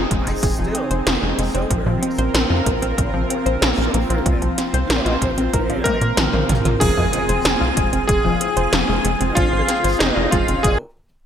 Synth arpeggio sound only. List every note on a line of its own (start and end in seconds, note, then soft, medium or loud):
0.11 0.24 G#3 medium
0.27 0.34 C4 loud
0.43 0.56 G#4 loud
0.59 0.71 F3 loud
0.75 0.90 C4 medium
0.91 0.98 C5 loud
1.07 1.14 F3 loud
1.23 1.35 G#3 medium
1.39 1.51 G#3 medium
1.55 1.62 C4 loud
1.71 1.83 F3 loud
1.86 1.99 F3 loud
2.03 2.18 C4 medium
2.18 2.26 C5 loud
2.34 2.42 A#4 loud
2.50 2.63 F4 loud
2.66 2.79 A#3 medium
2.82 2.90 C4 loud
2.98 3.11 A#4 loud
3.14 3.27 F3 loud
3.30 3.45 C4 medium
3.46 3.54 C5 loud
3.62 3.70 F3 loud
3.78 3.91 A#3 medium
3.94 4.07 A#3 medium
4.10 4.17 C4 loud
4.26 4.38 F3 loud
4.42 4.54 F3 loud
4.58 4.73 C4 medium
4.74 4.81 C5 loud
4.90 4.97 A#4 loud
5.06 5.18 F4 loud
5.22 5.34 A#3 medium
5.38 5.45 C4 loud
5.53 5.66 A#4 loud
5.70 5.82 F3 loud
5.86 6.00 A#3 loud
6.01 6.17 A#3 loud
6.17 6.30 F3 loud
6.33 6.41 A#3 loud
6.49 6.57 F5 medium
6.65 6.80 F4 medium
6.81 6.94 F3 loud
6.97 7.10 F3 loud
7.13 7.28 C4 medium
7.29 7.37 C5 loud
7.45 7.53 G#4 loud
7.61 7.74 F4 loud
7.77 7.90 G#3 medium
7.93 8.00 C4 loud
8.09 8.21 G#4 loud
8.25 8.37 F3 loud
8.41 8.56 C4 medium
8.57 8.64 C5 loud
8.73 8.80 F3 loud
8.89 9.01 G#3 medium
9.05 9.17 G#3 medium
9.20 9.28 C4 loud
9.36 9.49 F3 loud
9.52 9.65 F3 loud
9.69 9.84 C4 medium
9.84 9.92 C5 loud
10.00 10.08 G#4 loud
10.16 10.29 F4 loud
10.32 10.45 G#3 medium
10.48 10.56 C4 loud
10.64 10.77 G#4 loud